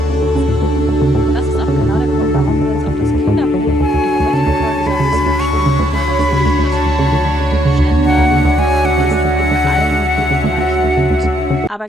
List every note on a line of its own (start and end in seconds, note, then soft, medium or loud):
0.00 3.78 D2 medium
0.00 11.67 D3 medium
0.00 11.67 D4 medium
0.00 11.67 F#4 medium
0.00 3.79 A4 medium
0.00 3.83 A4 medium
0.22 0.26 D2 medium
0.35 0.46 C#3 medium
0.48 0.56 A2 medium
0.62 0.66 D2 medium
0.88 0.93 D2 medium
1.02 1.12 C#3 medium
1.15 1.22 A2 medium
1.28 1.32 D2 medium
1.55 1.59 D2 medium
1.68 1.79 C#3 medium
1.81 1.88 A2 medium
1.95 1.99 D2 medium
2.21 2.25 D2 medium
2.34 2.45 C#3 medium
2.48 2.55 A2 medium
2.61 2.65 D2 medium
2.87 2.92 D2 medium
3.01 3.11 A2 medium
3.14 3.18 D2 medium
3.27 3.34 G#2 loud
3.54 3.61 F#3 medium
3.67 3.78 D2 medium
3.80 11.67 D2 medium
3.80 3.85 D2 medium
3.80 8.08 C#5 medium
3.80 11.67 C#5 medium
3.80 4.35 G#5 medium
3.94 3.98 D2 medium
4.20 4.24 D2 medium
4.33 4.44 C#3 medium
4.33 4.88 A5 medium
4.47 4.51 D2 loud
4.60 4.64 D2 medium
4.86 4.91 D2 medium
4.86 5.41 B5 loud
5.00 5.10 C#3 medium
5.13 5.17 D2 loud
5.26 5.31 D2 medium
5.40 5.92 C#6 loud
5.53 5.57 D2 medium
5.66 5.77 C#3 medium
5.79 5.84 D2 loud
5.93 5.97 D2 medium
5.93 6.74 B5 loud
6.19 6.24 D2 medium
6.33 6.43 C#3 medium
6.46 6.50 D2 loud
6.59 6.63 D2 medium
6.72 7.52 A5 medium
6.86 6.90 D2 medium
6.99 7.10 C#3 medium
7.12 7.16 D2 loud
7.25 7.30 D2 medium
7.52 7.56 D2 medium
7.65 7.76 C#3 medium
7.78 7.83 D2 loud
7.92 7.96 D2 medium
8.05 11.67 E5 medium
8.05 8.60 F#5 loud
8.18 8.23 D2 medium
8.31 8.42 C#3 medium
8.44 8.49 D2 loud
8.58 8.62 D2 medium
8.58 8.87 G#5 loud
8.85 8.89 D2 medium
8.85 11.67 F#5 loud
8.98 9.08 C#3 medium
9.11 9.15 D2 loud
9.24 9.29 D2 medium
9.51 9.55 D2 medium
9.64 9.75 C#3 medium
9.78 9.82 D2 loud
9.91 9.95 D2 medium
10.18 10.22 D2 medium
10.31 10.41 C#3 medium
10.44 10.48 D2 loud
10.57 10.62 D2 medium
10.84 10.88 D2 medium
10.97 11.08 C#3 medium
11.10 11.15 D2 loud
11.24 11.28 D2 medium
11.50 11.55 C#3 medium
11.64 11.67 A2 medium